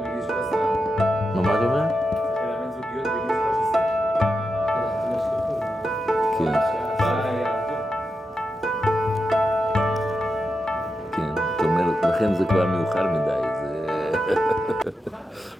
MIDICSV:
0, 0, Header, 1, 3, 480
1, 0, Start_track
1, 0, Tempo, 462963
1, 51, Time_signature, 3, 2, 24, 8
1, 7731, Tempo, 459067
1, 15431, End_track
2, 0, Start_track
2, 0, Title_t, "Santur"
2, 0, Program_c, 0, 15
2, 0, Note_on_c, 0, 69, 66
2, 0, Note_on_c, 0, 71, 78
2, 0, Note_on_c, 0, 74, 56
2, 0, Note_on_c, 0, 76, 84
2, 242, Note_off_c, 0, 71, 0
2, 301, Note_on_c, 0, 71, 75
2, 501, Note_off_c, 0, 76, 0
2, 543, Note_off_c, 0, 69, 0
2, 547, Note_on_c, 0, 69, 70
2, 1035, Note_on_c, 0, 76, 82
2, 1508, Note_off_c, 0, 74, 0
2, 1512, Note_on_c, 0, 74, 79
2, 3130, Note_off_c, 0, 71, 0
2, 3160, Note_on_c, 0, 71, 80
2, 3406, Note_off_c, 0, 69, 0
2, 3410, Note_on_c, 0, 69, 67
2, 3415, Note_off_c, 0, 76, 0
2, 3876, Note_on_c, 0, 76, 91
2, 4067, Note_off_c, 0, 74, 0
2, 4299, Note_off_c, 0, 76, 0
2, 4303, Note_on_c, 0, 76, 55
2, 4352, Note_on_c, 0, 74, 72
2, 5989, Note_off_c, 0, 71, 0
2, 6060, Note_on_c, 0, 71, 72
2, 6301, Note_off_c, 0, 69, 0
2, 6305, Note_on_c, 0, 69, 69
2, 6684, Note_off_c, 0, 76, 0
2, 6700, Note_on_c, 0, 78, 61
2, 6787, Note_on_c, 0, 76, 84
2, 6907, Note_off_c, 0, 74, 0
2, 7269, Note_on_c, 0, 74, 82
2, 8898, Note_off_c, 0, 71, 0
2, 8945, Note_off_c, 0, 78, 0
2, 8959, Note_on_c, 0, 71, 81
2, 9180, Note_off_c, 0, 76, 0
2, 9199, Note_off_c, 0, 69, 0
2, 9203, Note_on_c, 0, 69, 72
2, 9674, Note_on_c, 0, 76, 97
2, 9842, Note_off_c, 0, 74, 0
2, 10146, Note_on_c, 0, 74, 87
2, 11812, Note_off_c, 0, 71, 0
2, 11817, Note_on_c, 0, 71, 89
2, 12050, Note_off_c, 0, 69, 0
2, 12054, Note_on_c, 0, 69, 74
2, 12075, Note_off_c, 0, 76, 0
2, 12510, Note_on_c, 0, 76, 95
2, 12722, Note_off_c, 0, 74, 0
2, 12993, Note_on_c, 0, 74, 77
2, 14670, Note_off_c, 0, 71, 0
2, 14715, Note_on_c, 0, 71, 85
2, 14911, Note_off_c, 0, 76, 0
2, 14944, Note_off_c, 0, 69, 0
2, 14948, Note_on_c, 0, 69, 81
2, 15431, Note_off_c, 0, 69, 0
2, 15431, Note_off_c, 0, 71, 0
2, 15431, Note_off_c, 0, 74, 0
2, 15431, End_track
3, 0, Start_track
3, 0, Title_t, "Tabla"
3, 55, Note_on_c, 9, 60, 69
3, 159, Note_off_c, 9, 60, 0
3, 535, Note_on_c, 9, 62, 74
3, 639, Note_off_c, 9, 62, 0
3, 664, Note_on_c, 9, 62, 53
3, 768, Note_off_c, 9, 62, 0
3, 774, Note_on_c, 9, 37, 54
3, 878, Note_off_c, 9, 37, 0
3, 890, Note_on_c, 9, 62, 58
3, 994, Note_off_c, 9, 62, 0
3, 1015, Note_on_c, 9, 60, 71
3, 1015, Note_on_c, 9, 64, 57
3, 1118, Note_off_c, 9, 60, 0
3, 1118, Note_off_c, 9, 64, 0
3, 1253, Note_on_c, 9, 64, 46
3, 1357, Note_off_c, 9, 64, 0
3, 1496, Note_on_c, 9, 60, 91
3, 1496, Note_on_c, 9, 64, 80
3, 1599, Note_off_c, 9, 60, 0
3, 1599, Note_off_c, 9, 64, 0
3, 1970, Note_on_c, 9, 62, 75
3, 2073, Note_off_c, 9, 62, 0
3, 2091, Note_on_c, 9, 62, 53
3, 2194, Note_off_c, 9, 62, 0
3, 2201, Note_on_c, 9, 37, 51
3, 2304, Note_off_c, 9, 37, 0
3, 2326, Note_on_c, 9, 62, 55
3, 2430, Note_off_c, 9, 62, 0
3, 2450, Note_on_c, 9, 60, 69
3, 2553, Note_off_c, 9, 60, 0
3, 2931, Note_on_c, 9, 60, 74
3, 3034, Note_off_c, 9, 60, 0
3, 3417, Note_on_c, 9, 60, 71
3, 3521, Note_off_c, 9, 60, 0
3, 3884, Note_on_c, 9, 60, 70
3, 3988, Note_off_c, 9, 60, 0
3, 4369, Note_on_c, 9, 60, 88
3, 4369, Note_on_c, 9, 64, 83
3, 4473, Note_off_c, 9, 60, 0
3, 4473, Note_off_c, 9, 64, 0
3, 4854, Note_on_c, 9, 60, 75
3, 4958, Note_off_c, 9, 60, 0
3, 5332, Note_on_c, 9, 62, 65
3, 5436, Note_off_c, 9, 62, 0
3, 5462, Note_on_c, 9, 62, 53
3, 5566, Note_off_c, 9, 62, 0
3, 5586, Note_on_c, 9, 37, 50
3, 5690, Note_off_c, 9, 37, 0
3, 5703, Note_on_c, 9, 62, 56
3, 5807, Note_off_c, 9, 62, 0
3, 5822, Note_on_c, 9, 60, 66
3, 5925, Note_off_c, 9, 60, 0
3, 6307, Note_on_c, 9, 60, 69
3, 6411, Note_off_c, 9, 60, 0
3, 6775, Note_on_c, 9, 60, 70
3, 6879, Note_off_c, 9, 60, 0
3, 7251, Note_on_c, 9, 60, 93
3, 7251, Note_on_c, 9, 64, 82
3, 7355, Note_off_c, 9, 60, 0
3, 7355, Note_off_c, 9, 64, 0
3, 7728, Note_on_c, 9, 60, 76
3, 7833, Note_off_c, 9, 60, 0
3, 7970, Note_on_c, 9, 60, 62
3, 8075, Note_off_c, 9, 60, 0
3, 8213, Note_on_c, 9, 60, 66
3, 8317, Note_off_c, 9, 60, 0
3, 8685, Note_on_c, 9, 60, 72
3, 8789, Note_off_c, 9, 60, 0
3, 9171, Note_on_c, 9, 60, 80
3, 9171, Note_on_c, 9, 64, 73
3, 9275, Note_off_c, 9, 60, 0
3, 9275, Note_off_c, 9, 64, 0
3, 9419, Note_on_c, 9, 64, 51
3, 9524, Note_off_c, 9, 64, 0
3, 9656, Note_on_c, 9, 60, 75
3, 9761, Note_off_c, 9, 60, 0
3, 10129, Note_on_c, 9, 60, 104
3, 10129, Note_on_c, 9, 64, 88
3, 10234, Note_off_c, 9, 60, 0
3, 10234, Note_off_c, 9, 64, 0
3, 10610, Note_on_c, 9, 60, 80
3, 10715, Note_off_c, 9, 60, 0
3, 11096, Note_on_c, 9, 60, 79
3, 11200, Note_off_c, 9, 60, 0
3, 11573, Note_on_c, 9, 60, 74
3, 11677, Note_off_c, 9, 60, 0
3, 12049, Note_on_c, 9, 60, 80
3, 12153, Note_off_c, 9, 60, 0
3, 12527, Note_on_c, 9, 62, 75
3, 12632, Note_off_c, 9, 62, 0
3, 12647, Note_on_c, 9, 62, 57
3, 12752, Note_off_c, 9, 62, 0
3, 12773, Note_on_c, 9, 37, 56
3, 12877, Note_off_c, 9, 37, 0
3, 12891, Note_on_c, 9, 62, 60
3, 12995, Note_off_c, 9, 62, 0
3, 13009, Note_on_c, 9, 60, 92
3, 13009, Note_on_c, 9, 64, 86
3, 13113, Note_off_c, 9, 60, 0
3, 13113, Note_off_c, 9, 64, 0
3, 13494, Note_on_c, 9, 60, 75
3, 13598, Note_off_c, 9, 60, 0
3, 13980, Note_on_c, 9, 60, 73
3, 14084, Note_off_c, 9, 60, 0
3, 14452, Note_on_c, 9, 60, 72
3, 14556, Note_off_c, 9, 60, 0
3, 14935, Note_on_c, 9, 62, 75
3, 15039, Note_off_c, 9, 62, 0
3, 15054, Note_on_c, 9, 62, 54
3, 15159, Note_off_c, 9, 62, 0
3, 15173, Note_on_c, 9, 37, 57
3, 15278, Note_off_c, 9, 37, 0
3, 15292, Note_on_c, 9, 62, 58
3, 15397, Note_off_c, 9, 62, 0
3, 15431, End_track
0, 0, End_of_file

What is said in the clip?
בגיל 13, לא? מה מה אתה אומר? צריך ללמד זוגיות בגיל 13. שלח את זה לשליחו. כן, ההתחלה יעבדו. כן. אתה אומר, לכן זה כבר מאוחר מדי, זה...